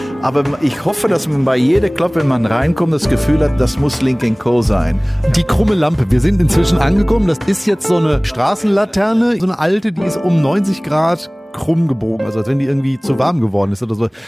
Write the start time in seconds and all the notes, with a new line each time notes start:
Already playing: F3 A#3 C4 D4 G#4
0.01 cajon slap, high woodblock, shaker
0.45 cajon slap, shaker
0.73 high woodblock
0.88 G#4, cajon slap, shaker
1.17 cajon slap
1.31 cajon slap, shaker
1.60 D4 A#4
1.75 E4 C5, cajon bass, shaker
2.18 F4 D5, cajon slap, shaker
2.47 D4 A#4
2.61 cajon bass, shaker
3.02 A1 G3 A3 D5, cajon bass, shaker
3.06 C4 E4
3.11 G4
3.18 A4
3.48 cajon slap, high woodblock, shaker
3.77 cajon bass
3.93 cajon slap, shaker
4.21 high woodblock
4.36 cajon slap, shaker
4.65 G1, cajon bass
4.79 cajon slap, shaker
5.22 C5, cajon slap, shaker
5.52 B1, cajon bass
5.68 cajon slap, shaker
5.94 cajon bass
6.10 G#1, shaker
6.49 A1 G3 B3, cajon bass, shaker
6.54 C4 E4 A4
6.59 A4
6.81 high woodblock
6.96 G1, cajon slap, high woodblock, shaker
7.41 cajon slap, shaker
7.69 high woodblock
7.84 A4, cajon slap, shaker
8.12 G1, cajon slap
9.97 G3 A3
10.01 C4 E4 D5
10.07 A4
12.19 C5
13.03 G3 A3 C4 E4
13.08 A4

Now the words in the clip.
Aber ich hoffe, dass man bei jedem Club, wenn man reinkommt, das Gefühl hat, das muss Link Co. sein. Die krumme Lampe. Wir sind inzwischen angekommen. Das ist jetzt so eine Straßenlaterne, so eine alte, die ist um 90 Grad krumm gebogen, also als wenn die irgendwie zu warm geworden ist oder so.